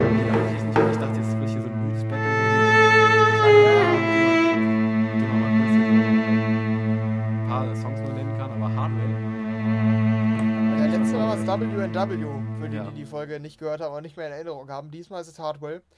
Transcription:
Already playing: A2 A3
0.34 frame drum
0.76 frame drum
1.71 A2
2.16 A4
3.31 A4
3.42 G#4
3.83 F4
3.93 E4
4.53 A3
8.54 A2 A3

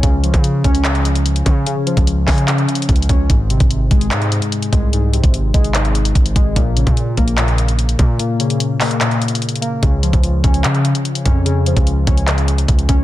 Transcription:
Already playing: C#3 F3 C#4
0.03 C#2 C#3, kick, closed hi-hat
0.24 F3, closed hi-hat
0.34 C#3, kick, closed hi-hat
0.44 closed hi-hat
0.64 C#2 C#4, kick, closed hi-hat
0.75 closed hi-hat
0.85 C#3, clap, closed hi-hat
0.95 closed hi-hat
1.05 closed hi-hat
1.15 closed hi-hat
1.26 closed hi-hat
1.36 closed hi-hat
1.45 C#3 C#4, kick, closed hi-hat
1.66 C#3, closed hi-hat
1.86 F3, closed hi-hat
1.97 C#2, kick, closed hi-hat
2.07 closed hi-hat
2.27 C#3 C#4, kick, clap, open hi-hat
2.38 closed hi-hat
2.48 C#3, clap, closed hi-hat
2.58 closed hi-hat
2.69 closed hi-hat
2.75 closed hi-hat
2.82 closed hi-hat
2.89 C#2, kick, closed hi-hat
2.96 closed hi-hat
3.02 closed hi-hat
3.09 C#2 C#4, kick, closed hi-hat
3.30 G#1 G#2, kick, closed hi-hat
3.50 C3, closed hi-hat
3.60 G#1, kick, closed hi-hat
3.71 closed hi-hat
3.91 G#1 G#3, kick, closed hi-hat
4.01 closed hi-hat
4.11 G#2, clap, closed hi-hat
4.22 closed hi-hat
4.32 closed hi-hat
4.42 closed hi-hat
4.52 closed hi-hat
4.62 closed hi-hat
4.72 C2 G#3, kick, closed hi-hat
4.93 G#2, closed hi-hat
5.13 C3, closed hi-hat
5.24 G#1, kick, closed hi-hat
5.34 closed hi-hat
5.54 G#1 G#3, kick, closed hi-hat
5.64 closed hi-hat
5.75 G#2, clap, closed hi-hat
5.85 closed hi-hat
5.95 closed hi-hat
6.05 closed hi-hat
6.15 G#1, kick, closed hi-hat
6.26 closed hi-hat
6.36 G#1 G#3, kick, closed hi-hat
6.56 A#1 A#2, kick, closed hi-hat
6.77 C#3, closed hi-hat
6.87 A#2, kick, closed hi-hat
6.97 closed hi-hat
7.17 A#1 A#3, kick, closed hi-hat
7.28 closed hi-hat
7.38 A#2, clap, closed hi-hat
7.48 closed hi-hat
7.58 closed hi-hat
7.68 closed hi-hat
7.79 closed hi-hat
7.89 closed hi-hat
7.99 A#2 A#3, kick, closed hi-hat
8.19 A#2, closed hi-hat
8.40 C#3, closed hi-hat
8.50 closed hi-hat
8.60 closed hi-hat
8.81 A#3, clap, open hi-hat
8.91 closed hi-hat
9.01 A#2, clap, closed hi-hat
9.11 closed hi-hat
9.22 closed hi-hat
9.28 closed hi-hat
9.35 closed hi-hat
9.42 closed hi-hat
9.49 closed hi-hat
9.55 closed hi-hat
9.61 A#3, closed hi-hat
9.83 C#2 C#3, kick, closed hi-hat
10.03 F3, closed hi-hat
10.13 C#2, kick, closed hi-hat
10.23 closed hi-hat
10.44 C#2 C#4, kick, closed hi-hat
10.54 closed hi-hat
10.64 C#3, clap, closed hi-hat
10.75 closed hi-hat
10.85 closed hi-hat
10.95 closed hi-hat
11.05 closed hi-hat
11.15 closed hi-hat
11.25 F2 C#4, kick, closed hi-hat
11.45 C#3, closed hi-hat
11.66 F3, closed hi-hat
11.77 C#2, kick, closed hi-hat
11.87 closed hi-hat
12.07 C#2 C#4, kick, closed hi-hat
12.17 closed hi-hat
12.28 C#3, clap, closed hi-hat
12.38 closed hi-hat
12.48 closed hi-hat
12.58 closed hi-hat
12.68 C#2, kick, closed hi-hat
12.79 closed hi-hat
12.89 C#2 C#4, kick, closed hi-hat

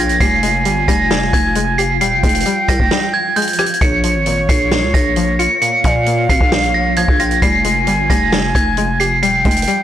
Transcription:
Already playing: A#1 A#2 F3 A#3 F4 C#5 G5 A#6
0.09 closed hi-hat
0.20 F1 F3 G3 G#5 C7, kick, closed hi-hat
0.43 G#3, closed hi-hat
0.65 G1 G3, closed hi-hat
0.88 F1 G3 A#6, kick, closed hi-hat
1.11 G3, snare
1.33 F1 G#6, kick, closed hi-hat
1.55 G#3, closed hi-hat
1.78 G4 C7, closed hi-hat
2.01 D#1 G3 G5 C7, closed hi-hat
2.12 F1
2.23 F1 G#3, kick, closed hi-hat, open hi-hat
2.29 closed hi-hat
2.35 closed hi-hat
2.40 closed hi-hat
2.46 G3, closed hi-hat
2.68 C2 G3 A#6, kick, cross-stick, closed hi-hat
2.80 F1, kick
2.91 G3, snare
3.14 G#6
3.36 G#3 G6, closed hi-hat
3.42 closed hi-hat
3.47 closed hi-hat
3.53 closed hi-hat
3.59 G4 G#6, cross-stick, closed hi-hat
3.66 closed hi-hat
3.74 closed hi-hat
3.81 A#1 A#2 A#3 F4 C#5 C#7, kick, closed hi-hat
4.04 F3, closed hi-hat
4.15 G#1
4.26 A#2, closed hi-hat
4.49 A#1 A#2 C7, kick, closed hi-hat
4.72 A#2, snare
4.83 C#2
4.94 A#1 A#6, kick, closed hi-hat
5.16 F3, closed hi-hat
5.39 F4 C#7, closed hi-hat
5.61 A#2 F5 C#7, closed hi-hat
5.84 A#2 F3, kick, closed hi-hat
6.06 A#2, closed hi-hat
6.29 G#1 A#2 C7, kick, closed hi-hat
6.41 A#1, kick
6.52 A#2, snare
6.63 closed hi-hat
6.74 A#6
6.96 F3 G#6, closed hi-hat
7.08 A#1, kick
7.20 F4 G5 A#6, closed hi-hat
7.31 closed hi-hat
7.42 F1 F3 G3 G#5 C7, kick, closed hi-hat
7.64 G#3, closed hi-hat
7.87 G1 G3, closed hi-hat
8.10 F1 G3 A#6, kick, closed hi-hat
8.32 G3, snare
8.55 F1 G#6, kick, closed hi-hat
8.77 G#3, closed hi-hat
9.00 G4 C7, closed hi-hat
9.22 D#1 G3 G5 C7, closed hi-hat
9.34 F1
9.45 F1 G#3, kick, closed hi-hat, open hi-hat
9.51 closed hi-hat
9.56 closed hi-hat
9.62 closed hi-hat
9.67 G3, closed hi-hat

